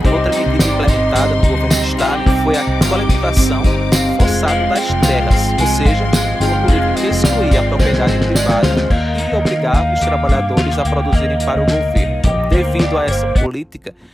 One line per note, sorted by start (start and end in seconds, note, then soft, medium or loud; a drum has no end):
0.00 0.32 C3 medium
0.00 2.22 C4 medium
0.00 0.33 D#4 medium
0.00 4.15 D#4 medium
0.04 0.28 C2 loud
0.04 0.32 G3 medium
0.04 0.33 C4 medium
0.04 1.15 C4 medium
0.04 2.22 D#4 medium
0.04 0.31 D#4 medium
0.04 4.16 G4 medium
0.04 2.23 G4 medium
0.04 0.59 G4 medium
0.04 2.23 C5 medium
0.04 0.56 D#5 medium
0.04 2.24 C6 medium
0.04 kick loud
0.04 closed hi-hat medium
0.32 0.60 G3 soft
0.32 0.60 C4 medium
0.32 0.60 D#4 medium
0.32 0.87 D#4 medium
0.32 closed hi-hat medium
0.32 tambourine medium
0.46 0.58 C2 medium
0.59 0.83 G1 medium
0.59 0.88 C3 medium
0.59 0.88 G3 medium
0.59 0.88 C4 loud
0.59 0.87 D#4 loud
0.59 1.98 G4 medium
0.59 0.90 D5 medium
0.59 snare loud
0.59 closed hi-hat medium
0.59 tambourine loud
0.87 1.11 G#1 medium
0.87 1.16 G3 soft
0.87 1.16 C4 soft
0.87 1.16 D#4 medium
0.87 1.42 D#4 medium
0.87 1.70 D#5 loud
0.87 kick medium
0.87 snare soft
0.87 closed hi-hat medium
0.87 tambourine medium
1.15 1.38 G1 loud
1.15 1.44 C3 medium
1.15 1.44 G3 medium
1.15 1.70 C4 medium
1.15 1.44 C4 medium
1.15 closed hi-hat medium
1.15 tambourine medium
1.19 1.42 D#4 medium
1.43 1.98 D2 medium
1.43 1.71 G3 soft
1.43 1.72 C4 soft
1.43 1.71 D#4 medium
1.43 2.52 D#4 medium
1.43 kick loud
1.43 closed hi-hat medium
1.70 2.26 C3 medium
1.70 2.26 G3 medium
1.70 2.26 C4 medium
1.70 2.28 C4 medium
1.70 2.27 D#4 medium
1.70 1.83 D#5 medium
1.70 snare loud
1.70 closed hi-hat medium
1.70 tambourine loud
1.98 2.22 A#1 medium
1.98 2.12 F4 medium
1.98 2.79 G5 loud
1.98 closed hi-hat medium
1.98 tambourine medium
2.12 2.26 G4 medium
2.26 2.50 C2 loud
2.26 2.54 C3 medium
2.26 2.54 G3 medium
2.26 3.62 C4 medium
2.26 3.38 C4 medium
2.26 2.54 C4 medium
2.26 3.62 D#4 medium
2.26 2.52 D#4 medium
2.26 3.62 G4 medium
2.26 2.81 G4 medium
2.26 3.63 C5 medium
2.26 4.18 D6 medium
2.26 kick loud
2.26 closed hi-hat medium
2.54 2.81 G3 soft
2.54 2.81 C4 medium
2.54 3.08 D#4 medium
2.54 2.81 D#4 medium
2.54 closed hi-hat medium
2.54 tambourine medium
2.67 2.79 C2 medium
2.81 3.05 G1 medium
2.81 3.09 C3 medium
2.81 3.10 G3 loud
2.81 3.09 C4 loud
2.81 3.08 D#4 loud
2.81 2.96 F4 medium
2.81 snare loud
2.81 closed hi-hat medium
2.81 tambourine loud
2.96 4.26 G4 medium
3.09 3.33 C2 medium
3.09 3.36 G3 soft
3.09 3.37 C4 medium
3.09 3.37 D#4 medium
3.09 3.64 D#4 medium
3.09 kick medium
3.09 closed hi-hat medium
3.09 tambourine soft
3.35 3.61 G1 loud
3.35 3.64 C3 medium
3.35 3.65 G3 medium
3.35 3.92 C4 medium
3.35 3.65 C4 medium
3.35 3.63 D#4 medium
3.35 kick loud
3.35 closed hi-hat medium
3.35 tambourine medium
3.64 4.11 G1 medium
3.64 3.91 G3 medium
3.64 4.18 C4 medium
3.64 3.92 C4 medium
3.64 3.92 D#4 medium
3.64 4.26 D#4 medium
3.64 4.21 D#4 medium
3.64 4.21 G4 medium
3.64 4.20 C5 medium
3.64 kick medium
3.64 closed hi-hat medium
3.64 tambourine soft
3.92 4.20 C3 medium
3.92 4.20 G3 medium
3.92 4.19 C4 medium
3.92 4.20 D#4 loud
3.92 4.45 F5 loud
3.92 snare loud
3.92 closed hi-hat medium
3.92 tambourine loud
4.19 4.67 F1 loud
4.19 4.77 F2 medium
4.19 4.76 C3 medium
4.19 4.76 F3 medium
4.19 4.46 G#3 medium
4.19 4.75 G#3 medium
4.19 6.37 C4 medium
4.19 4.74 C4 medium
4.19 6.37 F4 medium
4.19 8.86 G#4 medium
4.19 6.38 G#4 medium
4.19 6.38 C5 medium
4.19 6.39 F5 medium
4.19 8.86 C6 medium
4.19 kick loud
4.19 closed hi-hat medium
4.19 tambourine medium
4.47 5.57 G#3 medium
4.47 5.01 F4 medium
4.47 4.79 F5 loud
4.47 closed hi-hat medium
4.75 5.01 F3 soft
4.75 5.02 G#3 soft
4.75 5.02 C4 medium
4.75 5.29 C4 medium
4.75 5.60 G5 loud
4.75 closed hi-hat medium
4.75 tambourine medium
4.90 5.01 F1 medium
5.01 5.26 C2 medium
5.01 5.30 F2 medium
5.01 5.30 C3 medium
5.01 5.30 F3 medium
5.01 5.30 G#3 medium
5.01 5.29 C4 medium
5.01 6.40 F4 medium
5.01 snare loud
5.01 closed hi-hat medium
5.01 tambourine loud
5.30 5.54 G#1 medium
5.30 5.57 F3 soft
5.30 5.58 G#3 soft
5.30 5.58 C4 medium
5.30 5.85 C4 medium
5.30 kick medium
5.30 snare soft
5.30 closed hi-hat medium
5.30 tambourine medium
5.57 5.82 C2 medium
5.57 5.85 C3 medium
5.57 5.86 F3 medium
5.57 6.13 G#3 medium
5.57 5.84 G#3 medium
5.57 5.83 C4 medium
5.57 5.88 G#5 loud
5.57 closed hi-hat medium
5.57 tambourine medium
5.85 6.33 G#1 medium
5.85 6.12 F3 soft
5.85 6.12 G#3 soft
5.85 6.13 C4 medium
5.85 6.96 C4 medium
5.85 6.40 F5 loud
5.85 kick loud
5.85 closed hi-hat medium
5.85 tambourine soft
6.12 6.67 F2 medium
6.12 6.67 C3 medium
6.12 6.68 F3 medium
6.12 6.69 G#3 medium
6.12 6.68 G#3 medium
6.12 6.69 C4 medium
6.12 snare loud
6.12 closed hi-hat medium
6.12 tambourine loud
6.40 6.64 G1 medium
6.40 8.59 C4 medium
6.40 8.59 D#4 medium
6.40 6.68 F4 medium
6.40 8.59 F4 medium
6.40 8.59 G#4 medium
6.40 6.70 G5 loud
6.40 8.88 G5 medium
6.40 closed hi-hat medium
6.40 tambourine medium
6.68 6.92 F1 loud
6.68 6.96 F2 medium
6.68 6.96 C3 medium
6.68 6.97 F3 medium
6.68 7.78 G#3 medium
6.68 6.96 G#3 medium
6.68 6.94 C4 medium
6.68 7.23 F4 medium
6.68 6.97 F5 loud
6.68 kick loud
6.68 closed hi-hat medium
6.95 7.24 F3 soft
6.95 7.23 G#3 medium
6.95 7.24 C4 medium
6.95 7.50 C4 medium
6.95 7.25 D#5 loud
6.95 closed hi-hat medium
6.95 tambourine medium
7.11 7.22 F1 medium
7.23 7.48 C2 medium
7.23 7.52 F2 medium
7.23 7.52 C3 medium
7.23 7.52 F3 medium
7.23 7.51 G#3 medium
7.23 7.50 C4 loud
7.23 8.62 F4 medium
7.23 7.79 D5 loud
7.23 snare loud
7.23 closed hi-hat medium
7.23 tambourine loud
7.51 7.75 G#1 medium
7.51 7.79 F3 soft
7.51 7.79 G#3 medium
7.51 7.79 C4 medium
7.51 8.06 C4 medium
7.51 kick medium
7.51 closed hi-hat medium
7.51 tambourine soft
7.79 8.03 C2 medium
7.79 8.07 C3 medium
7.79 8.08 F3 medium
7.79 8.34 G#3 medium
7.79 8.07 G#3 medium
7.79 8.06 C4 medium
7.79 8.06 C5 medium
7.79 kick loud
7.79 snare medium
7.79 tambourine soft
7.93 snare medium
8.07 8.55 G#1 medium
8.07 8.34 F3 soft
8.07 8.35 G#3 soft
8.07 8.35 C4 soft
8.07 8.96 C4 medium
8.07 8.37 C5 medium
8.07 snare medium
8.07 tambourine soft
8.21 snare medium
8.35 8.91 F2 medium
8.35 8.91 C3 medium
8.35 8.91 F3 medium
8.35 8.90 G#3 medium
8.35 8.91 G#3 medium
8.35 8.92 C4 medium
8.35 8.65 D5 loud
8.35 snare medium
8.35 tambourine loud
8.49 snare medium
8.63 8.87 D2 medium
8.63 8.91 C4 soft
8.63 8.91 F4 soft
8.63 8.96 F4 medium
8.63 8.91 G#4 soft
8.63 8.93 C5 medium
8.63 8.91 D#5 medium
8.63 snare loud
8.63 tambourine medium
8.77 snare medium
8.90 9.26 D#2 medium
8.90 9.45 A#3 medium
8.90 9.74 D#5 loud
8.90 kick medium
8.90 crash medium
9.18 9.73 D#4 medium
9.18 closed hi-hat medium
9.32 9.44 D#2 medium
9.45 9.70 D#3 medium
9.45 10.29 A#3 medium
9.45 snare medium
9.45 closed hi-hat medium
9.73 9.97 D#2 medium
9.73 11.40 D#4 medium
9.73 10.88 F5 loud
9.73 kick medium
9.73 snare soft
9.73 closed hi-hat medium
10.01 10.25 D#2 medium
10.01 10.57 G4 medium
10.01 closed hi-hat medium
10.29 10.53 G2 medium
10.29 10.84 A#3 medium
10.29 kick medium
10.29 closed hi-hat medium
10.56 10.80 D#2 medium
10.56 10.72 F4 medium
10.56 snare loud
10.56 closed hi-hat medium
10.72 12.23 G4 medium
10.85 11.09 D2 medium
10.85 11.12 A#3 medium
10.85 11.16 G5 loud
10.85 closed hi-hat medium
11.12 11.48 D#2 medium
11.12 11.67 A#3 medium
11.12 11.41 D#5 loud
11.12 kick loud
11.12 closed hi-hat medium
11.40 11.96 D#4 medium
11.40 12.20 D#5 loud
11.40 closed hi-hat medium
11.55 11.90 D2 medium
11.68 12.51 A#3 medium
11.68 snare loud
11.68 closed hi-hat medium
11.96 12.19 C2 medium
11.96 13.46 D#4 medium
11.96 kick medium
11.96 closed hi-hat medium
12.24 12.48 A#1 medium
12.24 12.79 G4 medium
12.24 12.56 D#5 medium
12.24 kick medium
12.24 closed hi-hat medium
12.51 12.99 D2 medium
12.51 13.06 A#3 medium
12.51 12.84 C5 medium
12.51 kick medium
12.51 closed hi-hat medium
12.79 13.41 G4 medium
12.79 13.12 D5 medium
12.79 snare loud
12.79 closed hi-hat medium
13.07 13.31 G1 medium
13.07 13.35 A#3 medium
13.07 13.37 C5 medium
13.07 closed hi-hat medium
13.35 13.46 G#1 medium
13.35 13.46 B3 medium
13.35 13.46 D#5 loud
13.35 kick medium
13.35 closed hi-hat medium